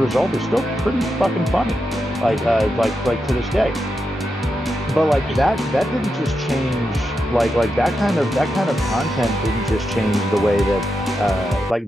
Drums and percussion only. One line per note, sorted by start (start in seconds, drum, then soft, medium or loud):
0.11 snare loud
0.11 open hi-hat medium
0.34 open hi-hat medium
0.57 open hi-hat medium
0.79 kick medium
0.79 open hi-hat medium
1.01 snare loud
1.01 open hi-hat medium
1.24 open hi-hat soft
1.46 kick loud
1.46 open hi-hat medium
1.69 kick medium
1.69 open hi-hat soft
1.91 snare loud
1.91 open hi-hat medium
2.15 open hi-hat medium
2.38 open hi-hat medium
2.60 kick medium
2.60 open hi-hat medium
2.83 snare loud
2.83 open hi-hat medium
3.06 open hi-hat medium
3.29 kick loud
3.29 open hi-hat medium
3.51 kick medium
3.51 open hi-hat medium
3.75 snare loud
3.75 open hi-hat medium
3.87 snare soft
3.98 open hi-hat medium
4.21 open hi-hat medium
4.43 kick medium
4.43 open hi-hat medium
4.66 snare loud
4.66 open hi-hat medium
4.89 open hi-hat medium
5.12 kick loud
5.12 open hi-hat medium
5.35 kick medium
5.35 open hi-hat medium
5.58 snare loud
5.58 open hi-hat medium
5.81 open hi-hat medium
6.04 open hi-hat medium
6.26 kick medium
6.26 open hi-hat medium
6.49 snare loud
6.49 open hi-hat medium
6.72 open hi-hat medium
6.95 kick loud
6.95 open hi-hat medium
7.17 kick medium
7.17 open hi-hat medium
7.40 snare loud
7.40 open hi-hat medium
7.52 snare soft
7.62 open hi-hat medium
7.86 snare medium
7.86 open hi-hat medium
7.98 snare medium
8.09 snare medium
8.09 open hi-hat medium
8.22 snare medium
8.32 snare medium
8.32 open hi-hat medium
8.45 snare medium
8.55 snare medium
8.55 open hi-hat medium
8.69 snare medium
8.78 kick loud
8.78 crash loud
8.78 ride loud
9.00 ride medium
9.23 snare loud
9.23 ride loud
9.45 kick medium
9.45 ride medium
9.68 kick loud
9.68 ride loud
9.92 ride medium
10.14 snare loud
10.14 ride loud
10.37 ride medium
10.59 kick loud
10.59 ride loud
10.83 ride medium
11.06 snare loud
11.06 ride loud
11.28 kick medium
11.28 ride medium
11.51 kick loud
11.51 ride loud